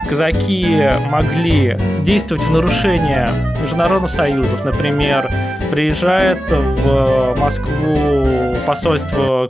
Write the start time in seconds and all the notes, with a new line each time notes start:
0.02 E2 E3 B3 D4 G#4 B4
0.32 G2 E3 B3 D4 G#4 B4
0.62 G#2 E3 B3 D4 G#4 B4 G#5
0.90 B2 E3 B3 D4 G#4 B4
1.08 F5
1.20 A2 E3 G3 C4 E4 A4 G5
1.37 A5
1.49 G2 E3 G3 C4 E4 A4
1.78 F#2 C#3 E3 F#3 A#3 C#4 E4 F#4 A#4
2.08 C#2 C#3 E3 F#3 A#3 C#4 E4 F#4 A#4
2.37 B1 B2 F3 A3 D4 A4 B4 B5
2.56 D5
2.66 A1 B2 F3 A3 D4 A4 B4 F5
2.84 A5
2.95 E1 E3 B3 D4 G#4 B4 G#5
3.13 F5
3.25 B1 E3 B3 D4 G#4 B4 E5
3.44 D#5
3.54 A1 E3 G3 C4 E4 A4 E5
3.73 G5
3.83 C2 E3 G3 C4 E4 A4 A5
4.03 F#5
4.13 E2 E3 G3 C4 E4 A4 G5
4.30 F5, muted upright bass stroke
4.42 G2 E3 G3 C4 E4 A4 E5
4.58 D5
4.71 A2 E3 G3 C4 E4 A4 C5
4.87 F5
4.99 C3 E3 G3 C4 E4 A5
5.03 A4
5.15 G5
5.29 G2 E3 G3 C4 E4 A4
5.59 F2 E3 G3 C4 E4 A4
5.76 muted upright bass stroke
5.89 E2 E3 G3 C4 E4 A4
6.04 F5
6.18 D2 E3 G3 C4 E4 A4 E5
6.35 C#5
6.47 C2 E3 G3 C4 E4 A4 D5
6.64 G4
6.76 B1 E3 G3 C4 E4 A4 B4
6.94 E5
7.06 A1 E3 G3 C4 E4 A4 D5
7.17 E5
7.27 D5
7.35 G1 E3 G3 C4 E4 A4 C5
7.54 B4
7.64 B1 E3 G3 C4 E4 A4 C5
7.82 C#5
7.94 C#2 E3 G3 C4 E4 A4 D5
8.11 E5
8.23 D2 D3 F3 C4 D4 A4 F5
8.53 E2 D3 F3 C4 D4 A4
8.82 F2 D3 F3 C4 D4 A4
8.99 E5
9.11 G2 D3 F3 C4 D4 A4 D5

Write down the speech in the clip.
казаки могли действовать в нарушение международных союзов. Например, приезжает в Москву посольство